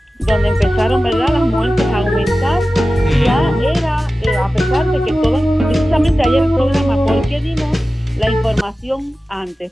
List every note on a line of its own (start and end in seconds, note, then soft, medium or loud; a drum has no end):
0.28 1.08 F#1 medium
0.28 0.61 A#4 medium
0.28 kick soft
0.28 ride medium
0.62 1.10 F#4 medium
0.62 kick medium
0.62 ride medium
0.78 hi-hat pedal medium
1.12 1.20 F#1 soft
1.12 1.26 E4 medium
1.12 ride soft
1.27 2.23 A#1 medium
1.27 1.50 E4 medium
1.27 kick soft
1.27 ride medium
1.54 1.62 E4 medium
1.64 2.01 F#4 medium
1.78 2.55 F#3 soft
1.78 2.55 A#3 soft
1.78 2.55 E4 soft
1.78 2.56 G#4 medium
1.78 snare medium
1.78 hi-hat pedal soft
1.78 ride medium
2.06 2.13 G#4 medium
2.12 2.26 A4 medium
2.27 3.22 F#1 medium
2.27 3.72 A#4 medium
2.27 kick soft
2.27 ride medium
2.76 3.08 F#3 medium
2.76 3.08 A#3 medium
2.76 3.08 E4 medium
2.76 3.08 G#4 medium
2.76 snare medium
2.76 hi-hat pedal soft
2.76 ride medium
3.10 snare soft
3.25 4.21 A#1 medium
3.25 3.57 F#3 medium
3.25 3.57 A#3 medium
3.25 3.57 E4 medium
3.25 3.58 G#4 medium
3.25 kick soft
3.25 ride soft
3.75 snare medium
3.75 hi-hat pedal medium
3.75 ride medium
4.09 ride soft
4.24 5.05 B1 medium
4.24 4.42 B4 medium
4.24 kick soft
4.24 ride soft
4.58 5.11 F#4 medium
4.58 snare medium
4.58 ride medium
4.74 hi-hat pedal medium
5.08 5.17 B1 soft
5.08 6.04 D#4 medium
5.08 ride soft
5.24 6.20 F#1 medium
5.24 kick soft
5.24 ride medium
5.60 6.22 A3 medium
5.60 6.22 C#4 medium
5.60 6.22 D#4 medium
5.74 snare medium
5.74 hi-hat pedal medium
5.74 ride medium
6.08 kick soft
6.24 7.20 F#1 medium
6.24 6.56 E4 medium
6.24 kick soft
6.24 ride medium
6.59 7.20 C#4 medium
6.74 snare medium
6.74 hi-hat pedal soft
6.74 ride medium
7.07 7.22 F#3 soft
7.07 7.23 A#3 medium
7.07 7.23 E4 medium
7.07 7.23 G#4 medium
7.07 ride soft
7.23 8.19 A#1 medium
7.23 kick soft
7.23 ride soft
7.57 snare soft
7.57 ride medium
7.73 snare medium
7.73 hi-hat pedal soft
8.07 ride soft
8.23 8.61 B1 medium
8.23 kick soft
8.23 ride medium
8.27 8.41 A4 medium
8.57 snare medium
8.57 ride medium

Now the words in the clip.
donde empezaron, ¿verdad?, las muertes a aumentar. Y ya era, eh, a pesar de que todas, precisamente ayer el programa, ¿por qué dimos la información antes?